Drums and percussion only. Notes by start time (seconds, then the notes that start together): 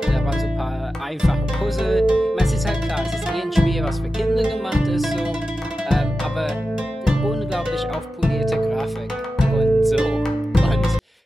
0.08 darbuka dum
0.66 darbuka ka
0.95 darbuka tek
1.24 darbuka dum
1.54 darbuka tek
1.69 darbuka ka
2.12 darbuka ka
2.41 darbuka dum
3.00 darbuka ka
3.29 darbuka tek
3.58 darbuka dum
3.87 darbuka tek
4.01 darbuka ka
4.46 darbuka ka
4.75 darbuka dum
5.32 darbuka ka
5.62 darbuka tek
5.91 darbuka dum
6.20 darbuka tek
6.34 darbuka ka
6.79 darbuka ka
7.07 darbuka dum
7.36 darbuka ka
7.65 darbuka ka
7.80 darbuka ka
7.93 darbuka tek
8.23 darbuka dum
8.52 darbuka tek
8.80 darbuka tek
8.96 darbuka ka
9.10 darbuka tek
9.24 darbuka ka
9.39 darbuka dum
9.67 darbuka ka
10.12 darbuka ka
10.26 darbuka tek
10.55 darbuka dum
10.84 darbuka tek